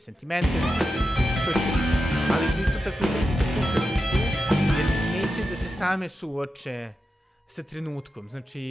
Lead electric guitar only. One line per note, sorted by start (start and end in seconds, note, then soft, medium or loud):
0.63 0.80 E5 loud
0.79 0.96 G5 medium
0.97 1.16 E5 medium
1.16 1.36 G5 loud
1.36 1.54 E5 loud
1.54 1.72 G5 medium
1.75 2.82 G5 medium
3.62 3.81 E5 loud
3.81 3.98 G5 medium
3.98 4.15 E5 loud
4.15 4.33 G5 loud
4.33 4.52 E5 loud
4.52 4.69 G5 loud
4.70 5.75 A5 loud